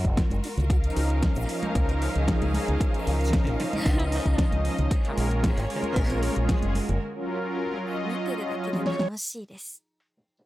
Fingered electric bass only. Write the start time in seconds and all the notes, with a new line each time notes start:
0.05 F#1
0.31 F#1
0.57 C#2
0.96 C#2
1.36 A#1
1.75 C#2
2.16 C#2
2.42 C#2
2.68 C#2
3.07 C#2
3.47 A#1
3.86 C#2
4.26 C#2
4.52 C#2
4.79 C#2
5.17 A#1
5.57 G#1
5.96 A#1
6.36 A#1
6.63 F#1
6.89 F#1